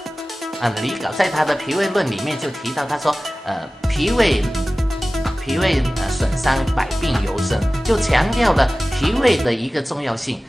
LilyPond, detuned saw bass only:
\new Staff \with { instrumentName = "Detuned saw bass" } { \clef bass \time 4/4 \key fis \minor \tempo 4 = 127 r1 | r1 | fis,,16 r16 fis,,16 fis,,16 fis,,16 r16 fis,,16 fis,,16 fis,,16 r16 fis,,16 fis,,16 fis,,16 r16 fis,16 cis,16 | fis,,16 r16 fis,,16 fis,,16 fis,,16 r16 fis,,16 fis,,16 fis,,16 r16 fis,,16 fis,,16 fis,,16 r16 fis,16 cis,16 |
fis,,16 r16 fis,,16 fis,,16 fis,,16 r16 fis,,16 fis,,16 fis,,16 r16 fis,,16 fis,,16 fis,,16 r16 fis,16 cis,16 | }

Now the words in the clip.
啊，李杲在他的脾胃论里面就提到，他说，呃，脾胃，脾胃呃损伤，百病由生，就强调了脾胃的一个重要性。